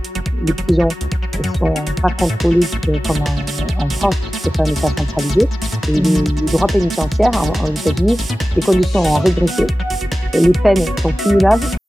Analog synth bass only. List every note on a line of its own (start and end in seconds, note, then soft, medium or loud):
0.15 0.22 F#1 medium
0.47 0.54 F#1 medium
0.58 0.64 F#1 medium
0.79 0.86 F#1 medium
1.01 1.07 C#2 medium
1.33 1.39 F#1 medium
1.44 1.50 F#2 medium
1.65 1.71 C#2 medium
1.87 1.93 F#1 medium
2.19 2.25 A1 medium
2.29 2.36 A2 medium
2.51 2.57 A1 medium
2.72 2.79 A1 medium
3.04 3.11 A1 medium
3.15 3.21 A1 medium
3.37 3.43 A1 medium
3.58 3.64 A1 medium
3.90 3.97 A1 medium
4.01 4.07 A1 medium
4.22 4.29 A1 medium
4.44 4.50 E2 medium
4.76 4.82 C#2 loud
4.87 4.93 C#2 medium
5.08 5.14 A1 medium
5.29 5.36 A1 medium
5.62 5.68 A1 medium
5.72 5.79 A2 medium
5.94 6.00 A1 medium
6.15 6.22 A1 medium
6.47 6.54 A1 medium
6.58 6.64 A1 medium
6.79 6.86 A1 medium
7.01 7.07 A1 medium
7.33 7.39 A1 loud
7.44 7.50 A1 medium
7.65 7.72 A1 medium
7.87 7.93 E2 medium
8.19 8.25 A1 medium
8.29 8.36 A2 medium
8.51 8.57 E2 medium
8.72 8.79 A1 medium
9.04 9.11 F#1 medium
9.15 9.22 F#2 medium
9.37 9.43 F#1 medium
9.58 9.64 F#1 medium
9.90 9.97 F#1 medium
10.01 10.07 F#1 medium
10.22 10.29 F#1 medium
10.44 10.50 F#1 medium
10.76 10.82 F#1 medium
10.87 10.93 F#1 medium
11.08 11.14 F#1 medium
11.29 11.36 C#2 medium
11.62 11.68 A#1 medium
11.72 11.78 A#1 medium